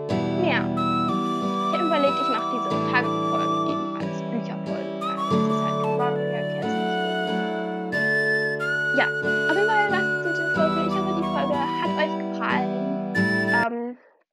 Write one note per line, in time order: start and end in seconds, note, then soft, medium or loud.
0.00 0.10 D4 medium
0.00 0.10 F#4 medium
0.09 1.07 E2 medium
0.09 1.08 B2 medium
0.09 1.10 E3 medium
0.09 1.09 G3 medium
0.09 1.08 B3 medium
0.09 1.07 E4 medium
0.77 1.10 E6 medium
1.08 1.40 E3 soft
1.08 1.41 G3 soft
1.08 1.41 B3 soft
1.08 1.41 E4 soft
1.08 1.75 D6 medium
1.41 2.06 E3 medium
1.41 2.06 G3 medium
1.41 2.06 B3 medium
1.41 2.08 E4 medium
1.74 2.40 E6 loud
2.06 2.70 E3 medium
2.06 2.70 G3 medium
2.06 2.71 B3 medium
2.06 2.71 E4 medium
2.38 3.02 D6 medium
2.70 3.68 A2 medium
2.70 3.72 E3 medium
2.70 3.69 G3 medium
2.70 3.68 D4 medium
2.70 3.68 E4 medium
3.03 3.98 D6 loud
3.68 4.00 G3 soft
3.68 4.02 D4 soft
3.68 4.01 E4 soft
4.00 4.65 E3 medium
4.00 4.65 G3 medium
4.00 4.66 C#4 medium
4.00 4.67 E4 medium
4.66 5.31 E3 medium
4.66 5.32 G3 medium
4.66 5.32 C#4 medium
4.66 5.33 E4 medium
5.01 5.16 E6 medium
5.17 5.48 D6 medium
5.30 6.62 D3 medium
5.30 6.61 F#3 medium
5.30 6.62 A3 medium
5.30 6.63 D4 medium
5.30 6.64 E4 medium
5.49 5.85 D6 medium
5.84 5.98 A5 medium
6.00 6.17 F#5 medium
6.16 6.64 D5 medium
6.62 7.26 F#3 medium
6.62 7.26 A3 medium
6.62 7.28 D4 medium
6.62 7.28 E4 medium
6.62 7.89 F#5 loud
7.27 7.92 F#3 medium
7.27 7.92 A3 medium
7.27 7.94 D4 medium
7.27 7.94 E4 medium
7.92 9.21 D3 medium
7.92 9.22 A3 medium
7.92 9.23 D4 medium
7.92 9.24 F#4 medium
7.92 8.54 A6 loud
8.60 9.21 F#6 medium
9.22 9.87 D3 medium
9.22 9.88 A3 medium
9.22 9.89 D4 medium
9.22 9.89 F#4 medium
9.22 9.86 F#6 medium
9.88 10.54 D3 soft
9.88 10.55 A3 medium
9.88 10.55 D4 medium
9.88 10.55 F#4 medium
9.88 10.21 F#6 medium
10.24 10.59 F#6 medium
10.54 11.53 E2 medium
10.54 11.53 B2 medium
10.54 11.54 E3 medium
10.54 11.53 G3 medium
10.54 11.52 B3 medium
10.54 11.52 E4 medium
10.54 10.89 E6 medium
10.91 11.20 D6 medium
11.22 11.52 C#6 medium
11.53 11.84 E3 soft
11.53 11.84 G3 soft
11.53 11.85 B3 soft
11.53 11.86 E4 soft
11.53 12.15 B5 medium
11.85 12.49 E3 medium
11.85 12.49 G3 medium
11.85 12.50 B3 medium
11.85 12.51 E4 medium
12.50 13.15 E3 medium
12.50 13.16 G3 medium
12.50 13.16 B3 medium
12.50 13.17 E4 medium
13.15 13.63 A2 medium
13.15 13.63 D3 medium
13.15 13.63 G3 medium
13.15 13.63 D4 medium
13.15 13.63 E4 medium
13.15 13.46 A6 loud
13.48 13.63 A6 medium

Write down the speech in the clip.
mehr. Ich habe überlegt, ich mache diese Tagebuchfolgen eben als Bücherfolgen, weil es ist halt kein Warrior Cats, deswegen. Ja, auf jeden Fall lasst es in dieser Folge. Ich hoffe, die Folge hat euch gefallen. Ähm,